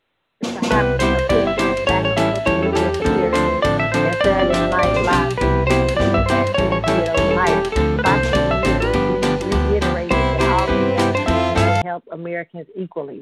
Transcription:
0.43 snare
0.62 snare
0.71 upright bass C2, hollow-body jazz guitar C3 G3 B3 E4 G4, electric slide guitar B4, kick, ride
0.99 hollow-body jazz guitar C3 G3 B3 E4 G4, electric slide guitar C5, hi-hat pedal, ride
1.19 ride
1.29 upright bass G1, hollow-body jazz guitar C3 G3 B3 E4 G4, electric slide guitar D5, kick, ride
1.47 electric slide guitar E5
1.58 hollow-body jazz guitar C3 G3 B3 E4 G4, electric slide guitar C5, hi-hat pedal, ride
1.77 ride
1.87 upright bass A1, hollow-body jazz guitar E3 G3 C#4 E4 A4, electric slide guitar C#5, kick, ride
2.05 electric slide guitar C#5
2.17 hollow-body jazz guitar E3 G3 C#4 E4 A4, electric slide guitar E5, hi-hat pedal, ride
2.35 ride
2.46 upright bass E2, hollow-body jazz guitar E3 G3 C#4 E4 A4, electric slide guitar C#5, kick, ride
2.62 upright piano C#4 E4 G4 A4, electric slide guitar A4
2.73 hollow-body jazz guitar E3 G3 C#4 E4 A4, electric slide guitar G4, hi-hat pedal, ride
2.94 ride
3.02 hollow-body jazz guitar D3 F3 C4 D4 A4, upright piano C#4 D#4 F#4 A#4, electric slide guitar A4, kick, ride
3.06 upright bass D2
3.22 upright piano C4 D4 F4 A4
3.33 hollow-body jazz guitar D3 F3 C4 D4 A4, electric slide guitar C5, hi-hat pedal, ride
3.62 upright bass A1, hollow-body jazz guitar D3 F3 C4 D4 A4, electric slide guitar D5, kick, ride
3.80 electric slide guitar E5
3.92 hollow-body jazz guitar D3 F3 C4 D4 A4, electric slide guitar C5, hi-hat pedal, ride
4.12 ride
4.21 upright bass G1, hollow-body jazz guitar C3 F3 C4 D4, electric slide guitar D5, kick, ride
4.25 hollow-body jazz guitar G4
4.39 upright piano C4 D4 F4 G4, electric slide guitar D5
4.50 hollow-body jazz guitar C3 F3 C4 D4 G4, electric slide guitar E5, hi-hat pedal, ride
4.72 ride
4.79 electric slide guitar D5, kick
4.83 upright bass A1, hollow-body jazz guitar C3 F3 C4 D4 G4, ride
4.93 electric slide guitar C5, snare
5.03 snare
5.08 hollow-body jazz guitar C3 F3 C4 D4 G4, electric slide guitar G4
5.12 upright bass B1, hi-hat pedal, ride
5.30 ride
5.38 upright bass C2, hollow-body jazz guitar C3 G3 B3 G4, electric slide guitar B4, kick, ride
5.42 hollow-body jazz guitar E4
5.67 hollow-body jazz guitar C3 G3 B3 E4 G4, upright piano B3 C4 E4 G4, electric slide guitar C5, hi-hat pedal, ride
5.88 ride
5.97 upright bass G2, hollow-body jazz guitar C3 G3 B3 E4 G4, electric slide guitar D5, kick, snare
6.14 electric slide guitar E5, kick
6.26 hollow-body jazz guitar C3 G3 B3 G4, electric slide guitar C5, hi-hat pedal, ride
6.30 hollow-body jazz guitar E4
6.47 ride
6.54 upright bass A1, hollow-body jazz guitar E3 G3 C#4 E4 A4, electric slide guitar C#5, kick, ride
6.72 electric slide guitar C#5
6.84 hollow-body jazz guitar E3 G3 E4, electric slide guitar E5, hi-hat pedal, ride
6.88 hollow-body jazz guitar C#4 A4
7.06 ride
7.14 upright bass E1, hollow-body jazz guitar E3 G3 C#4 E4 A4, electric slide guitar C#5, kick, ride
7.31 electric slide guitar A4
7.44 hollow-body jazz guitar E3 G3 C#4 E4, electric slide guitar G4, hi-hat pedal, ride
7.48 hollow-body jazz guitar A4
7.65 ride
7.72 upright bass D2, hollow-body jazz guitar D3 C4, electric slide guitar A4, kick, ride
7.77 hollow-body jazz guitar F3 D4 A4
7.99 electric slide guitar B4
8.04 upright bass C2, hollow-body jazz guitar D3 F3 C4 D4 A4, electric slide guitar C5, hi-hat pedal, ride
8.23 snare, ride
8.33 upright bass B1, hollow-body jazz guitar D3 F3 C4 D4 A4, electric slide guitar D5, kick, ride
8.51 electric slide guitar E5
8.63 upright bass A1, hollow-body jazz guitar D3 F3 C4 D4 A4, electric slide guitar C5, hi-hat pedal, ride
8.80 upright piano D4 F4 G4 B4, electric slide guitar B4, ride
8.93 upright bass G1, hollow-body jazz guitar D3 F3 B3 D4 G4, kick, ride
9.22 hollow-body jazz guitar D3 F3 B3 D4 G4, hi-hat pedal, ride
9.41 upright piano D4 F4 G4 B4, ride
9.51 upright bass D2, hollow-body jazz guitar D3 F3 B3 D4 G4, kick, ride
9.81 hollow-body jazz guitar D3 F3 B3 D4 G4, hi-hat pedal, ride
10.10 upright bass C2, hollow-body jazz guitar C3 G3 B3 E4 G4, upright piano C4 E4 G4 B4, fiddle E4, electric slide guitar C5, kick, ride
10.39 hollow-body jazz guitar C3 G3 B3 E4 G4, fiddle E4, electric slide guitar C5, hi-hat pedal, ride
10.58 ride
10.68 upright bass G2, hollow-body jazz guitar C3 G3 B3 E4 G4, fiddle C4, electric slide guitar B4, kick
10.97 hollow-body jazz guitar C3 G3 B3 E4 G4, hi-hat pedal, ride
11.15 fiddle D4, electric slide guitar C5, ride
11.26 upright bass F2, hollow-body jazz guitar F3 C4 E4 A4, upright piano C4 F4 A4, fiddle F4, electric slide guitar E5, kick, ride
11.55 upright bass G2, hollow-body jazz guitar F3 C4 E4 A4, fiddle A4, electric slide guitar F5, hi-hat pedal, ride
11.75 ride

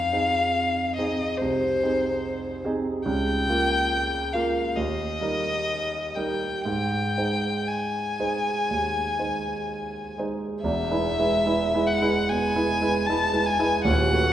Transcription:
Already playing: grand piano F2, violin F5
0.13 grand piano C4 D#4 G#4
0.96 grand piano C4 D#4 G#4, violin D#5
1.37 violin C5
1.41 grand piano C2
1.83 grand piano C4 D#4 G#4
2.65 grand piano C4 D#4 G#4
3.06 grand piano C#2, violin G5
3.49 grand piano A#3 F4 A#4
4.33 grand piano A#3 F4 A#4, violin F5
4.76 grand piano D#2, violin D#5
5.21 grand piano G3 D#4 A#4
6.15 grand piano G3 D#4 A#4, violin G5
6.65 grand piano G#2, violin G5
7.18 grand piano G#3 D#4 C5
7.67 violin G#5
8.20 grand piano G#3 D#4 C5
8.70 grand piano D#2
9.18 grand piano G#3 D#4 C5
10.18 grand piano G#3 D#4 C5
10.63 grand piano E1 E2, violin E5
10.91 grand piano G#3 E4 B4
11.19 grand piano G#3 E4 B4
11.46 grand piano G#3 E4 B4
11.74 grand piano G#3 E4 B4
11.87 violin F#5
12.02 grand piano G#3 E4 B4
12.29 grand piano B2, violin G#5
12.56 grand piano G#3 E4 B4
12.81 grand piano G#3 E4 B4
13.06 grand piano G#3 E4 B4, violin A5
13.33 grand piano G#3 E4 B4
13.46 violin G#5
13.59 grand piano G#3 E4 B4
13.84 grand piano D#1 D#2, violin F#5
14.13 grand piano A3 F#4 B4

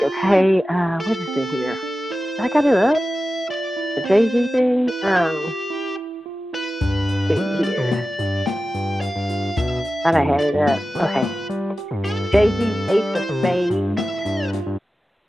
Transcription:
Already playing: lead electric guitar F4, tine electric piano G4
0.17 tine electric piano F4
0.72 tine electric piano G4
1.00 tine electric piano F4, lead electric guitar A4
1.27 tine electric piano C4
1.83 tine electric piano D4
2.10 tine electric piano E4, lead electric guitar C5
2.66 tine electric piano F4
2.93 tine electric piano E4, lead electric guitar E5
3.49 tine electric piano F4, lead electric guitar D5
3.76 tine electric piano E4
4.04 tine electric piano C4, lead electric guitar C5
4.59 tine electric piano D4
4.87 tine electric piano E4, lead electric guitar B4
5.16 lead electric guitar G4
5.43 tine electric piano F4
5.70 tine electric piano E4
6.26 tine electric piano F4
6.53 tine electric piano E4, lead electric guitar B4
6.81 analog synth bass G2, tine electric piano D4, kick, closed hi-hat
7.09 closed hi-hat
7.36 analog synth bass G3, tine electric piano E4, closed hi-hat
7.63 lead electric guitar D5, closed hi-hat
7.78 analog synth bass B2
7.92 snare, closed hi-hat
8.19 analog synth bass G2, tine electric piano G4, closed hi-hat
8.46 tine electric piano F4, lead electric guitar G5, snare, closed hi-hat
8.74 analog synth bass G2, closed hi-hat
9.01 tine electric piano G4, lead electric guitar F5, closed hi-hat
9.16 analog synth bass G2
9.29 tine electric piano F4, closed hi-hat
9.57 analog synth bass B2, tine electric piano D4, lead electric guitar E5, kick, closed hi-hat
9.85 closed hi-hat
10.12 analog synth bass F2, tine electric piano E4, closed hi-hat
10.39 tine electric piano F4, lead electric guitar D5, closed hi-hat
10.54 analog synth bass G2
10.67 lead electric guitar B4, snare, closed hi-hat
10.95 analog synth bass G3, tine electric piano G4, snare, closed hi-hat
11.22 tine electric piano F4, snare, closed hi-hat
11.49 analog synth bass G3, closed hi-hat
11.78 tine electric piano G4, closed hi-hat
11.91 analog synth bass G2
12.04 tine electric piano F4, lead electric guitar A4, closed hi-hat
12.33 analog synth bass G2, tine electric piano C4, kick, closed hi-hat
12.61 snare, closed hi-hat
12.87 analog synth bass G3, tine electric piano D4, closed hi-hat
13.15 tine electric piano E4, lead electric guitar C5, closed hi-hat
13.29 analog synth bass C3
13.43 snare, closed hi-hat
13.70 analog synth bass G2, tine electric piano F4, closed hi-hat
13.97 tine electric piano E4, lead electric guitar E5, snare, closed hi-hat
14.25 analog synth bass G2, snare, closed hi-hat
14.53 tine electric piano F4, snare, closed hi-hat
14.66 analog synth bass G2

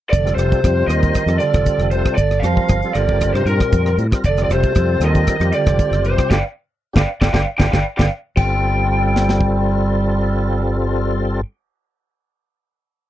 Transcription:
0.10 fretless electric bass F1, bass clarinet D3, lead electric guitar D5, kick, closed hi-hat
0.25 tonewheel organ G3 C4 F4 A4, cross-stick, closed hi-hat
0.35 fretless electric bass F1, lead electric guitar C5, closed hi-hat
0.39 bass clarinet C3, cross-stick
0.52 kick, closed hi-hat
0.63 fretless electric bass F2, tonewheel organ G3 C4 F4 C5, kick, cross-stick, closed hi-hat
0.87 fretless electric bass D#2, lead electric guitar D#5, cross-stick, closed hi-hat
0.91 bass clarinet D#3
1.03 kick, closed hi-hat
1.14 kick, cross-stick, closed hi-hat
1.26 fretless electric bass F2, tonewheel organ G3 C4 F4 A4, cross-stick, closed hi-hat
1.39 lead electric guitar D5, closed hi-hat
1.43 bass clarinet D3
1.54 fretless electric bass F1, kick, cross-stick, closed hi-hat
1.66 kick, closed hi-hat
1.78 fretless electric bass F1, cross-stick
1.91 bass clarinet C3, lead electric guitar C5, closed hi-hat
2.06 kick, cross-stick
2.15 fretless electric bass G1, bass clarinet D3, lead electric guitar D5, kick, closed hi-hat
2.31 cross-stick
2.40 fretless electric bass F2, lead electric guitar F5, closed hi-hat
2.44 bass clarinet F3, tonewheel organ G3 C4 F4 A#4, cross-stick
2.57 muted fretless electric bass stroke, kick
2.69 fretless electric bass G1, kick, cross-stick, closed hi-hat
2.83 tonewheel organ G3 C4 F4 A4, closed hi-hat
2.93 fretless electric bass G1, bass clarinet D3, tonewheel organ G3 C4 F4 A#4, lead electric guitar D5, cross-stick, closed hi-hat
3.09 kick
3.21 kick, cross-stick, closed hi-hat
3.34 fretless electric bass G2, bass clarinet C3, lead electric guitar C5, cross-stick
3.45 fretless electric bass G2, bass clarinet A#2, tonewheel organ G3 C4 F4 A#4, lead electric guitar A#4, closed hi-hat
3.60 kick, cross-stick, closed hi-hat
3.72 fretless electric bass F2, kick, closed hi-hat
3.86 cross-stick
3.98 fretless electric bass A2, closed hi-hat
4.11 tonewheel organ G3 C4 F4 A#4, kick, cross-stick, closed hi-hat
4.24 fretless electric bass F1, bass clarinet D3, lead electric guitar D5, kick, closed hi-hat
4.37 tonewheel organ G3 C4 F4 A4, cross-stick, closed hi-hat
4.44 bass clarinet D3, lead electric guitar D5
4.49 fretless electric bass F1, lead electric guitar C5, cross-stick, closed hi-hat
4.53 bass clarinet C3
4.63 kick, closed hi-hat
4.75 fretless electric bass F2, tonewheel organ G3 C4 F4 A4, kick, cross-stick, closed hi-hat
5.00 fretless electric bass D#2, bass clarinet D#3, cross-stick, closed hi-hat
5.05 lead electric guitar D#5
5.15 kick, closed hi-hat
5.27 kick, cross-stick, closed hi-hat
5.39 fretless electric bass F2, tonewheel organ G3 C4 F4 G4, cross-stick, closed hi-hat
5.53 bass clarinet D3, lead electric guitar D5, closed hi-hat
5.66 fretless electric bass F1, kick, cross-stick, closed hi-hat
5.79 kick, closed hi-hat
5.91 fretless electric bass F#1, cross-stick
6.04 bass clarinet C3, lead electric guitar C5, closed hi-hat
6.18 kick, cross-stick
6.29 fretless electric bass G1, bass clarinet D3, tonewheel organ D4 F4 G4, lead electric guitar D5 F5 G5, kick, snare
6.93 fretless electric bass G1, bass clarinet D3, tonewheel organ D4 F4 G4, kick, snare
6.97 lead electric guitar D5 F5 G5
7.21 fretless electric bass G1, bass clarinet D3, tonewheel organ D4 F4 G4, lead electric guitar D5 F5 G5, kick, snare
7.32 fretless electric bass G1, bass clarinet D3, tonewheel organ D4 F4 G4, lead electric guitar D5 F5 G5, kick, snare
7.58 fretless electric bass G1, bass clarinet D3, tonewheel organ D4 F4 G4, lead electric guitar D5 F5 G5, kick, snare
7.71 fretless electric bass G1, bass clarinet D3, tonewheel organ D4 F4 G4, lead electric guitar D5 F5 G5, kick, snare
7.97 fretless electric bass G1, tonewheel organ D4 F4 G4, lead electric guitar D5 F5 G5, kick, snare
8.01 bass clarinet D3
8.36 fretless electric bass G1, tonewheel organ G3 C4 F4 A4, bass clarinet G3, lead electric guitar G5, kick, crash
9.16 snare
9.29 snare
9.41 kick

